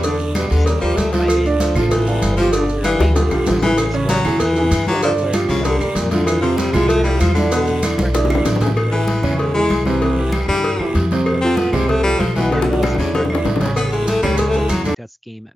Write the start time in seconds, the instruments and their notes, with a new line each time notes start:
Already playing: upright bass E2
0.03 upright piano D3 D4 D5, baritone saxophone D3, cowbell, high conga, long guiro, maracas
0.19 baritone saxophone F#2, high conga, maracas
0.35 baritone saxophone B2, upright piano G3 G4 B4, cowbell, high conga, short guiro, claves, maracas
0.50 upright bass D#2, baritone saxophone D3, high conga, short guiro, maracas
0.66 baritone saxophone C#3, upright piano G3 G4 A#4, cowbell, high conga, long guiro, maracas
0.81 upright bass D#2, baritone saxophone F3, upright piano G3 G4 A#4, high conga, claves, maracas
0.96 upright bass D2, baritone saxophone A3, cowbell, high conga, short guiro, maracas
1.12 baritone saxophone F3, upright piano F3 F4 A4, cowbell, high conga, short guiro, maracas
1.28 cowbell, high conga, long guiro, claves, maracas
1.45 upright piano D3 D4 D5, high conga, maracas
1.60 baritone saxophone F3, cowbell, high conga, short guiro, maracas
1.75 upright bass A1, upright piano F3 F4 A4, high conga, low conga, short guiro, claves, maracas
1.91 baritone saxophone E3, cowbell, high conga, low conga, long guiro, maracas
2.07 upright piano G3 A4 F5, high conga, maracas
2.22 upright bass G1, cowbell, high conga, short guiro, claves, maracas
2.37 baritone saxophone F3, upright piano F3 F4 G4, high conga, short guiro, maracas
2.53 baritone saxophone D3, upright piano D3 D4 D5, cowbell, high conga, long guiro, maracas
2.69 high conga, maracas
2.84 baritone saxophone E3, upright piano G3 G4 F5, cowbell, high conga, short guiro, claves, maracas
2.99 upright bass D2, high bongo, high conga, short guiro, maracas
3.15 baritone saxophone D3, upright piano F3 F4 G4, cowbell, low bongo, high conga, long guiro, maracas
3.30 upright bass B1, upright piano F3 F4 G4, low bongo, high conga, claves, maracas
3.46 upright bass A1, cowbell, low bongo, high conga, short guiro, maracas
3.62 baritone saxophone E3, upright piano E3 E4 G#4, cowbell, low bongo, high conga, short guiro, maracas
3.78 baritone saxophone C#3, cowbell, high conga, long guiro, claves, maracas
3.93 upright piano C#3 C#4 C#5, high conga, maracas
4.09 baritone saxophone F#3, cowbell, high conga, short guiro, maracas
4.25 upright bass E2, upright piano E3 E4 G#4, high conga, low conga, short guiro, claves, maracas
4.40 baritone saxophone E3, cowbell, high conga, low conga, long guiro, maracas
4.56 upright piano E3 E4 G#4, high conga, maracas
4.71 upright bass G2, cowbell, high conga, short guiro, claves, maracas
4.87 upright piano F3 F4 G4, baritone saxophone F#3, high conga, short guiro, maracas
5.02 upright piano D3 D4 D5, baritone saxophone F3, cowbell, high conga, maracas
5.18 high conga, maracas
5.33 upright piano F3 F4 G4, cowbell, high conga, short guiro, claves, maracas
5.49 upright bass C2, baritone saxophone C#3, high conga, short guiro, maracas
5.64 baritone saxophone D3, upright piano G3 G4 A#4, cowbell, high conga, long guiro, maracas
5.79 upright bass E2, baritone saxophone G2, upright piano G3 G4 A#4, high conga, claves, maracas
5.95 upright bass F2, baritone saxophone A#2, cowbell, high conga, short guiro, maracas
6.11 baritone saxophone D3, upright piano D3 E4 F4, cowbell, high conga, short guiro, maracas
6.26 baritone saxophone E3, cowbell, high conga, long guiro, claves, maracas
6.41 upright piano C3 C4 C5, baritone saxophone F3, high conga, maracas
6.57 baritone saxophone G3, cowbell, high conga, short guiro, maracas
6.72 upright bass C2, upright piano F3 E4 F4, baritone saxophone G#3, high conga, low conga, short guiro, claves, maracas
6.88 baritone saxophone A3, cowbell, high conga, long guiro, maracas
7.04 upright piano F3 E4 F4, baritone saxophone G3, high conga, maracas
7.20 upright bass E2, baritone saxophone F3, cowbell, high conga, short guiro, claves, maracas
7.35 baritone saxophone D3, upright piano D3 D4 E4, high conga, short guiro, maracas
7.51 upright piano B2 B3 B4, cowbell, long guiro, maracas
7.67 high conga, maracas
7.83 upright piano D3 D4 E4, cowbell, high conga, short guiro, claves, maracas
7.98 upright bass B1, high conga, short guiro, maracas
8.13 upright piano D3 D4 E4, cowbell, high bongo, low conga, long guiro, maracas
8.25 high bongo
8.30 upright piano D3 D4 E4, low conga, claves, maracas
8.35 low bongo
8.45 upright bass A1, cowbell, low bongo, low conga, short guiro, maracas
8.56 low bongo
8.61 upright piano E3 E4 G#4, cowbell, low conga, short guiro, maracas
8.67 low bongo
8.76 cowbell, high conga, long guiro, claves
8.92 baritone saxophone E3, upright piano E3 E4 G#4, high conga
9.07 cowbell, high conga, short guiro
9.22 upright bass E2, upright piano C#3 C#4 C#5, high conga, low conga, short guiro, claves
9.38 baritone saxophone G#3, cowbell, high conga, long guiro
9.54 upright piano E3 E4 G#4, baritone saxophone G#3, high conga
9.69 upright bass C2, cowbell, high conga, short guiro, claves
9.86 upright piano C3 C4 C5, baritone saxophone E3, high conga, short guiro
10.01 upright piano C3 C4 C5, cowbell, high conga, long guiro
10.18 upright piano E3 E4 G4
10.32 baritone saxophone G3, cowbell, high conga, short guiro, claves
10.48 upright bass G2, upright piano E3 E4 G4, baritone saxophone G3, high conga, short guiro
10.64 cowbell, high conga, long guiro
10.79 upright bass F#2, upright piano E3 E4 G4, high conga, claves
10.95 upright bass F2, cowbell, high conga, short guiro
11.11 upright piano C3 C4 C5, cowbell, high conga, short guiro
11.26 cowbell, high conga, long guiro, claves
11.41 upright piano F3 F4 A4, baritone saxophone C4, high conga
11.57 baritone saxophone B3, cowbell, high conga, short guiro
11.73 upright bass C2, upright piano C3 C4 C5, baritone saxophone G#3, high conga, low conga, short guiro, claves
11.88 baritone saxophone A3, cowbell, high conga, low conga, long guiro
12.03 upright piano F3 F4 A4, baritone saxophone G3, high conga
12.20 upright bass B1, baritone saxophone F3, cowbell, high conga, short guiro, claves
12.36 upright piano B2 B3 B4, baritone saxophone E3, high conga, short guiro
12.51 upright piano B2 B3 B4, baritone saxophone D3, cowbell, high bongo, high conga, long guiro
12.62 high bongo
12.67 baritone saxophone F#2, upright piano D3 D4 F#4, high conga
12.73 high bongo
12.82 baritone saxophone A2, cowbell, high bongo, high conga, short guiro, claves
12.94 upright bass E2, low bongo, high conga
12.99 baritone saxophone C#3, upright piano D3 D4 E4, short guiro
13.14 baritone saxophone D3, cowbell, low bongo, high conga, long guiro
13.25 low bongo
13.30 upright piano D3 D4 E4, high conga, claves
13.35 low bongo
13.45 upright bass A1, cowbell, low bongo, high conga, short guiro
13.56 low bongo
13.61 upright piano C#3 C#4 C#5, cowbell, high conga, short guiro
13.66 low bongo
13.76 baritone saxophone B3, cowbell, long guiro, claves, maracas
13.92 upright piano E3 E4 G#4, baritone saxophone G#3, high conga, maracas
14.07 baritone saxophone A3, cowbell, high conga, short guiro, maracas
14.23 upright bass C#2, upright piano C#3 C#4 C#5, baritone saxophone G3, high conga, low conga, short guiro, claves, maracas
14.37 baritone saxophone G#3, cowbell, high conga, low conga, long guiro, maracas
14.49 baritone saxophone A3
14.54 upright piano E3 E4 G#4, baritone saxophone G#3, high conga, maracas
14.69 upright bass E2, baritone saxophone F#3, cowbell, high conga, short guiro, claves, maracas
14.84 baritone saxophone D3, upright piano D3 D4 D5, high conga, short guiro, maracas